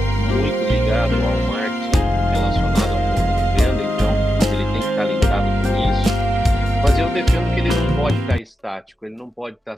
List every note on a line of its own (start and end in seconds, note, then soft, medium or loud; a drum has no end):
0.00 0.46 G1 medium
0.00 1.96 G2 medium
0.00 0.70 G3 medium
0.00 0.28 A#3 medium
0.00 0.70 A#3 medium
0.00 0.29 C4 medium
0.00 0.71 C4 medium
0.00 0.29 F4 medium
0.00 0.69 F4 medium
0.00 0.30 G4 medium
0.00 0.25 A#4 medium
0.00 0.26 A#4 medium
0.00 1.90 A#4 medium
0.00 8.38 F5 medium
0.00 1.90 G5 medium
0.00 8.38 C6 medium
0.28 1.07 A#3 medium
0.28 1.07 C4 medium
0.28 1.07 F4 medium
0.28 1.08 G4 medium
0.28 1.49 C5 medium
0.69 1.48 A#1 medium
0.69 1.10 A#3 soft
0.69 1.11 C4 soft
0.69 1.11 F4 soft
1.10 1.52 G3 medium
1.10 1.89 A#3 medium
1.10 1.52 A#3 medium
1.10 1.89 C4 medium
1.10 1.52 C4 medium
1.10 1.89 F4 medium
1.10 1.51 F4 medium
1.10 1.90 A#4 medium
1.52 1.94 A#3 soft
1.52 1.94 C4 soft
1.52 1.93 F4 soft
1.52 3.62 F5 loud
1.92 2.51 F1 medium
1.92 2.75 F2 medium
1.92 2.76 C3 medium
1.92 2.74 D#3 medium
1.92 5.19 G#3 medium
1.92 2.75 G#3 medium
1.92 2.32 C4 medium
1.92 2.76 C4 medium
1.92 2.32 D#4 medium
1.92 2.33 F4 medium
1.92 2.77 F4 medium
1.92 2.33 G#4 loud
1.92 5.19 D#5 medium
1.92 kick loud
1.92 closed hi-hat medium
2.33 2.73 C4 medium
2.33 2.73 D#4 medium
2.33 2.74 F4 medium
2.33 2.74 A#4 medium
2.33 closed hi-hat medium
2.56 3.13 F1 medium
2.75 3.99 D#3 medium
2.75 3.99 G#3 medium
2.75 3.53 C4 medium
2.75 3.99 C4 medium
2.75 3.54 D#4 medium
2.75 3.54 F4 medium
2.75 3.98 F4 medium
2.75 3.54 A#4 medium
2.75 snare medium
2.75 closed hi-hat medium
3.17 3.74 F1 medium
3.17 closed hi-hat medium
3.38 closed hi-hat soft
3.57 4.35 C4 medium
3.57 4.36 D#4 medium
3.57 4.36 F4 medium
3.57 4.36 G4 medium
3.57 4.44 D#5 loud
3.57 kick medium
3.57 closed hi-hat medium
3.98 4.77 G1 medium
3.98 4.38 D#3 soft
3.98 4.40 G#3 soft
3.98 4.41 C4 medium
3.98 4.40 F4 medium
3.98 closed hi-hat medium
4.39 4.81 D#3 medium
4.39 4.82 G#3 medium
4.39 5.17 C4 medium
4.39 4.81 C4 medium
4.39 5.18 D#4 medium
4.39 5.18 F4 medium
4.39 5.18 G#4 medium
4.39 5.23 C5 loud
4.39 snare loud
4.39 closed hi-hat medium
4.43 4.79 F4 medium
4.81 5.21 D#3 soft
4.81 5.22 G#3 soft
4.81 5.22 C4 medium
4.81 5.22 F4 medium
4.81 closed hi-hat medium
5.21 5.80 G1 loud
5.21 6.41 G2 medium
5.21 6.03 G3 medium
5.21 6.04 A#3 medium
5.21 5.61 C4 medium
5.21 6.05 C4 medium
5.21 5.61 F4 medium
5.21 6.06 F4 medium
5.21 5.61 G4 medium
5.21 5.61 A#4 medium
5.21 8.38 A#4 medium
5.21 5.66 F5 loud
5.21 8.38 G5 medium
5.21 kick medium
5.21 closed hi-hat medium
5.63 6.02 C4 medium
5.63 6.03 F4 medium
5.63 6.03 G4 medium
5.63 6.03 C5 medium
5.63 6.05 G5 loud
5.63 closed hi-hat medium
5.84 6.42 G1 medium
6.04 7.27 G3 medium
6.04 7.28 A#3 medium
6.04 6.82 C4 medium
6.04 7.28 C4 medium
6.04 6.83 F4 medium
6.04 7.27 F4 medium
6.04 6.83 G4 medium
6.04 6.83 C5 medium
6.04 8.07 F5 loud
6.04 snare medium
6.04 closed hi-hat medium
6.45 7.03 G1 medium
6.45 kick medium
6.45 closed hi-hat medium
6.66 closed hi-hat soft
6.87 7.65 C4 medium
6.87 7.65 F4 medium
6.87 7.65 G4 medium
6.87 7.66 C5 medium
6.87 kick medium
6.87 closed hi-hat medium
7.27 8.06 A#1 medium
7.27 7.68 A#3 soft
7.27 7.69 C4 medium
7.27 7.68 F4 medium
7.27 kick medium
7.27 closed hi-hat medium
7.68 8.10 G3 medium
7.68 8.10 A#3 medium
7.68 8.38 C4 medium
7.68 8.09 C4 medium
7.68 8.38 F4 medium
7.68 8.08 F4 medium
7.68 8.38 G4 medium
7.68 7.76 B4 medium
7.68 snare medium
7.77 8.38 C5 medium
7.89 high tom medium
8.09 8.38 A#3 soft
8.09 8.38 C4 medium
8.09 8.38 F4 medium
8.09 mid tom medium
8.30 floor tom medium